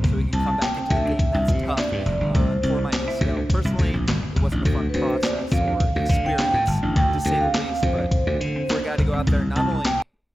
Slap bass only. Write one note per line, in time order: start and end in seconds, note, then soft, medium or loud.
0.04 0.25 C2 medium
0.33 0.54 C2 medium
0.90 1.11 D2 medium
1.34 1.50 C2 loud
1.48 1.69 C3 medium
1.92 2.02 G2 medium
2.06 2.17 F1 medium
2.21 2.31 G1 medium
2.35 2.56 C2 medium
2.63 2.84 C2 medium
3.21 3.42 D2 medium
3.65 3.75 C2 medium
3.79 3.90 D2 medium
3.94 4.04 A#1 medium
4.07 4.19 G1 medium
4.36 4.48 G1 medium
4.52 4.62 A1 medium
4.65 4.86 D2 loud
4.94 5.15 D2 medium
5.52 5.73 F2 medium
5.96 6.06 D2 loud
6.09 6.31 D3 medium
6.54 6.64 A2 medium
6.67 6.78 G1 medium
6.83 6.96 A1 medium
6.96 7.17 D2 loud
7.25 7.46 D2 medium
7.83 8.04 F2 medium
8.27 8.37 D2 medium
8.40 8.61 D3 medium
8.98 9.19 G1 medium
9.27 9.48 C2 loud
9.56 9.77 C2 medium